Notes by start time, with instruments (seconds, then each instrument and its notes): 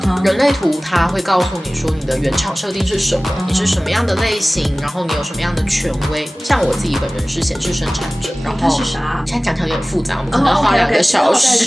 Already playing: wobble bass F2
0.03 kick, closed hi-hat, shaker
0.17 cross-stick, closed hi-hat
0.26 open hi-hat, shaker
0.40 closed hi-hat
0.49 kick, snare, clap, closed hi-hat, shaker
0.63 cross-stick, closed hi-hat
0.72 open hi-hat, shaker
0.86 closed hi-hat
0.96 wobble bass F1, kick, closed hi-hat, shaker
1.09 cross-stick, closed hi-hat
1.18 open hi-hat, shaker
1.41 kick, snare, clap, closed hi-hat, shaker
1.55 closed hi-hat
1.65 wobble bass D#1, open hi-hat, shaker
1.88 kick, closed hi-hat, shaker
2.01 wobble bass F1, closed hi-hat
2.11 open hi-hat, shaker
2.24 wobble bass G1, closed hi-hat
2.34 kick, snare, clap, closed hi-hat, shaker
2.48 closed hi-hat
2.57 open hi-hat, shaker
2.71 snare, closed hi-hat
2.80 kick, closed hi-hat, open hi-hat
2.94 wobble bass F1, closed hi-hat
3.03 wobble bass F1, open hi-hat, shaker
3.26 kick, snare, clap, closed hi-hat, shaker
3.40 closed hi-hat
3.49 kick, open hi-hat, shaker
3.63 wobble bass F2
3.73 kick, closed hi-hat, shaker
3.86 cross-stick, closed hi-hat
3.95 open hi-hat, shaker
4.09 wobble bass F2, closed hi-hat
4.18 kick, snare, clap, closed hi-hat, shaker
4.25 snare, shaker
4.32 cross-stick, snare, closed hi-hat, shaker
4.37 snare, shaker
4.42 open hi-hat, shaker
4.55 wobble bass F1, closed hi-hat
4.65 wobble bass F1, kick, closed hi-hat, shaker
4.78 cross-stick, closed hi-hat
4.88 open hi-hat, shaker
5.11 kick, snare, clap, closed hi-hat, shaker
5.24 closed hi-hat
5.34 wobble bass D#1, open hi-hat, shaker
5.57 kick, closed hi-hat, shaker
5.71 wobble bass F1, closed hi-hat
5.80 open hi-hat, shaker
5.94 wobble bass G1, closed hi-hat
6.03 kick, snare, clap, closed hi-hat, shaker
6.17 closed hi-hat
6.26 open hi-hat, shaker
6.40 snare, closed hi-hat
6.49 kick, closed hi-hat, open hi-hat
6.63 wobble bass F1, cross-stick, closed hi-hat
6.72 wobble bass F1, clap, open hi-hat, shaker
6.86 closed hi-hat
6.95 kick, snare, clap, closed hi-hat, shaker
7.09 wobble bass F1, closed hi-hat
7.19 kick, open hi-hat, shaker
7.32 closed hi-hat
7.42 kick, closed hi-hat, shaker
7.55 wobble bass G#1, cross-stick, closed hi-hat
7.65 wobble bass F1, snare, open hi-hat, shaker
7.78 wobble bass F1, closed hi-hat
7.88 kick, snare, clap, closed hi-hat, shaker
8.01 snare, closed hi-hat, shaker
8.11 open hi-hat
8.24 snare, closed hi-hat, shaker
8.34 wobble bass F1, crash, shaker
8.57 shaker
8.79 clap, shaker
9.03 shaker
9.27 shaker
9.50 shaker
9.72 clap, shaker
9.95 shaker
10.09 snare
10.18 open hi-hat
10.32 closed hi-hat
10.42 shaker
10.64 clap, shaker
10.88 shaker